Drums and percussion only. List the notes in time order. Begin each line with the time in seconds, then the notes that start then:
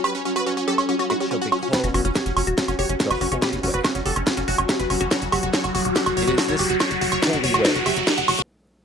0.04 high woodblock
0.36 high woodblock
0.78 high woodblock
1.10 high woodblock
1.52 high woodblock
1.73 kick, snare, closed hi-hat
1.84 closed hi-hat
1.94 open hi-hat, high woodblock
2.05 closed hi-hat
2.15 kick, snare, closed hi-hat
2.26 closed hi-hat
2.37 open hi-hat, high woodblock
2.47 closed hi-hat
2.58 kick, snare, closed hi-hat
2.68 closed hi-hat, high woodblock
2.79 open hi-hat
2.89 closed hi-hat
3.00 kick, snare, closed hi-hat
3.11 closed hi-hat, high woodblock
3.21 open hi-hat
3.32 closed hi-hat
3.42 kick, snare, closed hi-hat, high woodblock
3.53 closed hi-hat
3.63 open hi-hat
3.74 closed hi-hat
3.84 kick, snare, closed hi-hat, high woodblock
3.95 closed hi-hat
4.06 open hi-hat
4.16 closed hi-hat, high woodblock
4.27 kick, snare, closed hi-hat
4.37 closed hi-hat
4.48 open hi-hat
4.58 closed hi-hat, high woodblock
4.69 kick, snare, closed hi-hat
4.80 closed hi-hat
4.90 open hi-hat, high woodblock
5.01 closed hi-hat
5.11 kick, snare, closed hi-hat
5.22 closed hi-hat
5.32 open hi-hat, high woodblock
5.43 closed hi-hat
5.54 kick, snare, closed hi-hat
5.64 closed hi-hat, high woodblock
5.75 open hi-hat
5.85 closed hi-hat
5.96 kick, snare, closed hi-hat
6.06 closed hi-hat, high woodblock
6.17 open hi-hat
6.27 closed hi-hat
6.38 kick, snare, closed hi-hat, high woodblock
6.49 closed hi-hat
6.59 open hi-hat
6.70 closed hi-hat
6.80 kick, snare, closed hi-hat, high woodblock
6.91 closed hi-hat
7.01 open hi-hat
7.12 closed hi-hat, high woodblock
7.22 kick, snare, closed hi-hat
7.33 closed hi-hat
7.44 open hi-hat
7.54 closed hi-hat, high woodblock
7.65 kick, snare, closed hi-hat
7.75 closed hi-hat
7.86 open hi-hat, high woodblock
7.96 closed hi-hat
8.07 kick, snare, closed hi-hat
8.18 closed hi-hat
8.28 open hi-hat, high woodblock
8.39 closed hi-hat